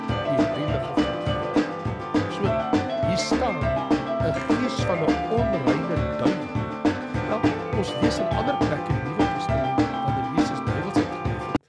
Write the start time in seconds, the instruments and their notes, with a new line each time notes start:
0.02 snare
0.08 upright bass G1, steel-string acoustic guitar G2 D3 F3 B3 F4 G4, clean electric guitar D5, kick, snare
0.23 steel-string acoustic guitar F3 B3 F4 G4, clean electric guitar E5, snare
0.37 upright bass A1, steel-string acoustic guitar G2 D3 F3 B3 F4 G4, clean electric guitar E3, snare, hi-hat pedal
0.51 steel-string acoustic guitar F3 B3 F4 G4, clean electric guitar D5, muted upright bass stroke, snare
0.61 snare
0.67 upright bass B1, clean electric guitar G2 D3 E5, steel-string acoustic guitar F3 B3 F4 G4, kick, snare
0.82 steel-string acoustic guitar F3 B3 F4 G4, clean electric guitar F5, muted upright bass stroke, snare
0.97 upright bass C2, steel-string acoustic guitar G2 D3 F3 B3 F4 G4, clean electric guitar E3 D5, snare, hi-hat pedal
1.11 steel-string acoustic guitar F3 B3 F4 G4, snare
1.19 snare
1.25 upright bass D2, steel-string acoustic guitar G2 D3 F3 B3 F4 G4, clean electric guitar D5, kick, snare
1.39 steel-string acoustic guitar F3 B3 F4 G4, clean electric guitar B4, muted upright bass stroke, snare
1.53 upright bass E2, steel-string acoustic guitar G2 D3 F3 B3 F4 G4, clean electric guitar E3, snare, hi-hat pedal
1.69 steel-string acoustic guitar F3 B3 F4 G4, muted upright bass stroke, snare
1.78 snare
1.85 upright bass F2, clean electric guitar G2 D3, steel-string acoustic guitar F3 B3 F4 G4, kick, snare
1.99 steel-string acoustic guitar F3 B3 F4 G4, muted upright bass stroke, snare
2.14 steel-string acoustic guitar G2 D3 F3 B3 F4 G4, upright bass G2, clean electric guitar E3, snare, hi-hat pedal
2.29 steel-string acoustic guitar F3 B3 F4 G4, snare
2.37 snare
2.43 upright bass D2, steel-string acoustic guitar D3 F#3 C4 D4 A4, clean electric guitar A3 E5, kick, snare
2.58 steel-string acoustic guitar C4 D4 A4, clean electric guitar F#5, muted upright bass stroke, snare
2.73 upright bass F#2, steel-string acoustic guitar D3 F#3 C4 D4 A4, clean electric guitar B3, snare, hi-hat pedal
2.88 steel-string acoustic guitar C4 D4 A4, clean electric guitar E5, snare
2.96 snare
3.02 upright bass E2, clean electric guitar D3 A3, steel-string acoustic guitar F#3 C4 D4 A4, kick, snare
3.17 steel-string acoustic guitar C4 D4 A4, clean electric guitar C5, muted upright bass stroke, snare
3.31 upright bass D2, steel-string acoustic guitar D3 F#3 C4 D4 A4, clean electric guitar B3, snare, hi-hat pedal
3.46 steel-string acoustic guitar C4 D4 A4, clean electric guitar C5, snare
3.61 upright bass C2, steel-string acoustic guitar C3 G3 A#3 E4 G4, clean electric guitar E5, kick, snare
3.76 steel-string acoustic guitar A#3 E4 G4, clean electric guitar G5, snare
3.90 upright bass A#1, steel-string acoustic guitar C3 G3 A#3 E4 G4, clean electric guitar A3, snare, hi-hat pedal
4.05 steel-string acoustic guitar A#3 E4 G4, clean electric guitar E5, muted upright bass stroke, snare
4.20 upright bass G1, clean electric guitar C3, steel-string acoustic guitar G3 A#3 E4 G4, kick, snare
4.34 steel-string acoustic guitar A#3 E4 G4, clean electric guitar C5, snare
4.50 upright bass A1, steel-string acoustic guitar C3 G3 A#3 E4 G4, clean electric guitar A3, snare, hi-hat pedal
4.64 steel-string acoustic guitar A#3 E4 G4, clean electric guitar C5, snare
4.78 upright bass B1, steel-string acoustic guitar G2 D3 F3 B3 F4 G4, clean electric guitar D5, kick, snare
4.93 steel-string acoustic guitar F3 B3 F4 G4, clean electric guitar E5, snare
5.07 upright bass D2, steel-string acoustic guitar G2 D3 F3 B3 F4 G4, clean electric guitar E3 F5, snare, hi-hat pedal
5.22 steel-string acoustic guitar F3 B3 F4 G4, snare
5.30 snare
5.37 upright bass C2, clean electric guitar C3 E5, steel-string acoustic guitar G3 A#3 E4 G4, kick, snare
5.52 steel-string acoustic guitar A#3 E4 G4, clean electric guitar C5, muted upright bass stroke, snare
5.66 upright bass E2, steel-string acoustic guitar C3 G3 A#3 E4 G4, clean electric guitar A3 C5, snare, hi-hat pedal
5.82 steel-string acoustic guitar A#3 E4 G4, clean electric guitar D5, muted upright bass stroke, snare
5.90 snare
5.96 upright bass D2, steel-string acoustic guitar D3 F#3 C4 D4 A4, clean electric guitar A3, kick, snare
6.10 steel-string acoustic guitar C4 D4 A4, snare
6.25 upright bass C2, steel-string acoustic guitar D3 F#3 C4 D4 A4, clean electric guitar B3, snare, hi-hat pedal
6.40 steel-string acoustic guitar C4 D4 A4, muted upright bass stroke, snare
6.48 snare
6.55 upright bass E2, clean electric guitar D3 A3, steel-string acoustic guitar F#3 C4 D4 A4, kick, snare
6.70 steel-string acoustic guitar C4 D4 A4, muted upright bass stroke, snare
6.85 upright bass F#2, steel-string acoustic guitar D3 F#3 C4 D4 A4, clean electric guitar B3, snare, hi-hat pedal
7.00 steel-string acoustic guitar C4 D4 A4, muted upright bass stroke, snare
7.07 snare
7.14 steel-string acoustic guitar G2 D3 F3 B3 F4 G4, upright bass G2, kick, snare
7.22 snare
7.28 steel-string acoustic guitar F3 B3 F4 G4, muted upright bass stroke, snare
7.43 upright bass F2, steel-string acoustic guitar G2 D3 F3 B3 F4 G4, clean electric guitar E3 A4, kick, snare, hi-hat pedal
7.58 steel-string acoustic guitar F3 B3 F4 G4, muted upright bass stroke, snare
7.73 upright bass D2, clean electric guitar G2 D3 B4, steel-string acoustic guitar F3 B3 F4 G4, kick, snare
7.87 steel-string acoustic guitar F3 B3 F4 G4, clean electric guitar D5, muted upright bass stroke, snare
8.02 upright bass C2, steel-string acoustic guitar G2 D3 F3 B3 F4 G4, clean electric guitar E3, kick, snare, hi-hat pedal
8.16 steel-string acoustic guitar F3 B3 F4 G4, clean electric guitar E5, muted upright bass stroke, snare
8.31 upright bass B1, steel-string acoustic guitar G2 D3 F3 B3 F4 G4, clean electric guitar G5, kick, snare
8.46 steel-string acoustic guitar F3 B3 F4 G4, clean electric guitar G5, muted upright bass stroke, snare
8.61 upright bass A1, steel-string acoustic guitar G2 D3 F3 B3 F4 G4, clean electric guitar E3, kick, snare, hi-hat pedal
8.75 steel-string acoustic guitar F3 B3 F4 G4, snare
8.90 upright bass G1, clean electric guitar G2 D3, steel-string acoustic guitar F3 B3 F4 G4, kick, snare
9.04 steel-string acoustic guitar F3 B3 F4 G4, snare
9.19 upright bass B1, steel-string acoustic guitar G2 D3 F3 B3 F4 G4, clean electric guitar E3 G5, kick, snare, hi-hat pedal
9.34 steel-string acoustic guitar F3 B3 F4 G4, muted upright bass stroke, snare
9.49 upright bass C2, steel-string acoustic guitar C3 G3 A#3 E4 G4, clean electric guitar E5, kick, snare
9.56 snare
9.63 steel-string acoustic guitar A#3 E4 G4, clean electric guitar G5, snare
9.78 upright bass D2, steel-string acoustic guitar C3 G3 A#3 E4 G4, clean electric guitar A3, kick, snare, hi-hat pedal
9.93 steel-string acoustic guitar A#3 E4 G4, clean electric guitar G5, muted upright bass stroke, snare
10.08 upright bass E2, clean electric guitar C3, steel-string acoustic guitar G3 A#3 E4 G4, kick, snare
10.22 steel-string acoustic guitar A#3 E4 G4, muted upright bass stroke, snare
10.37 upright bass A2, steel-string acoustic guitar C3 G3 A#3 E4 G4, clean electric guitar A3, kick, snare, hi-hat pedal
10.51 steel-string acoustic guitar A#3 E4 G4, muted upright bass stroke, snare
10.66 steel-string acoustic guitar G2 D3 F3 B3 F4 G4, upright bass G2, kick, snare
10.82 steel-string acoustic guitar F3 B3 F4 G4, snare
10.96 upright bass F2, steel-string acoustic guitar G2 D3 F3 B3 F4 G4, clean electric guitar E3, kick, snare, hi-hat pedal
11.10 steel-string acoustic guitar F3 B3 F4 G4, muted upright bass stroke, snare
11.25 upright bass E2, clean electric guitar G2 D3, steel-string acoustic guitar F3 B3 F4 G4, kick, snare
11.39 steel-string acoustic guitar F3 B3 F4 G4, muted upright bass stroke, snare
11.48 snare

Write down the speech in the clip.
die heilige van God." So hier staan 'n gees van 'n onreine duiwel. Wel, ons lees in ander plekke in die Nuwe Testament wanneer Jesus duiwels uitgedryf het,